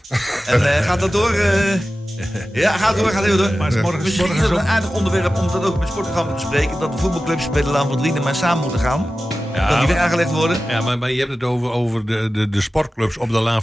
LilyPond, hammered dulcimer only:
\new Staff \with { instrumentName = "Hammered dulcimer" } { \time 4/4 \key a \dorian \tempo 4 = 110 r1 | r1 | a8. c'16 e'16 r16 c'16 a16 a8. c'16 e'16 r16 c'16 a16 | fis8. a16 b16 r16 a16 fis16 fis16 r8 fis16 b'16 r16 a16 fis16 |
a8. c'16 e'16 r16 c'16 a16 a8. c'16 e'16 r16 c'16 a16 | }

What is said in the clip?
En eh, gaat dat door? eh? ja, gaat door, gaat heel door. Maar het is morgen, Misschien morgen is dat ook, een aardig onderwerp om dat ook met sportprogramma te bespreken. Dat de voetbalclubs bij de Laan van Drienen maar samen moeten gaan. Ja, dat die weer aangelegd worden. Ja, maar, maar je hebt het over, over de, de, de sportclubs op de Laan